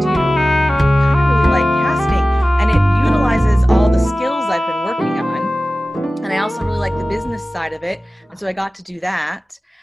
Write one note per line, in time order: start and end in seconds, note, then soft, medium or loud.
0.00 0.12 D#2 medium
0.00 0.74 F#3 medium
0.00 0.75 G#3 medium
0.00 0.75 B3 medium
0.00 0.76 F#4 medium
0.05 0.18 F#4 medium
0.15 0.76 C#2 medium
0.15 0.38 E4 loud
0.37 0.71 D#4 medium
0.69 1.16 C#4 medium
0.79 1.41 C#2 loud
1.14 2.00 F4 loud
1.43 2.05 D2 loud
1.43 2.36 F3 medium
1.43 2.36 A3 medium
1.43 2.37 C4 medium
1.43 2.37 E5 medium
1.99 2.44 G4 medium
2.08 2.70 C2 medium
2.42 3.71 F4 medium
2.73 3.34 G1 loud
3.04 3.53 F3 medium
3.04 3.54 A3 medium
3.04 3.55 B3 medium
3.04 3.55 D4 medium
3.38 3.99 B1 medium
3.69 4.02 F3 medium
3.69 4.02 A3 medium
3.69 4.03 B3 medium
3.69 4.03 E4 medium
4.05 5.02 E4 medium
4.98 5.92 B2 medium
4.98 5.91 E3 medium
4.98 5.91 G3 medium
4.98 5.92 D4 medium
4.98 5.23 G4 medium
5.21 5.97 C5 loud
5.94 6.60 E3 medium
5.94 6.60 G3 medium
5.94 6.60 B3 medium
5.94 6.05 C#4 medium
6.04 6.64 D4 medium
6.30 6.53 A4 medium
6.51 8.55 A#4 loud
6.61 7.22 F#1 medium
6.91 7.17 E3 medium
6.91 7.18 G#3 medium
6.91 7.18 A#3 medium
6.91 7.19 D#4 medium
7.25 7.86 G#1 medium
7.90 8.51 A#1 medium
8.20 8.46 E3 medium
8.20 8.47 G#3 medium
8.20 8.47 A#3 medium
8.20 8.48 D#4 medium
8.20 8.41 D#5 medium
8.43 8.53 E5 medium
8.54 9.15 F#1 medium
8.54 8.73 G#5 medium
8.75 8.85 G#5 medium
8.87 9.16 A#5 medium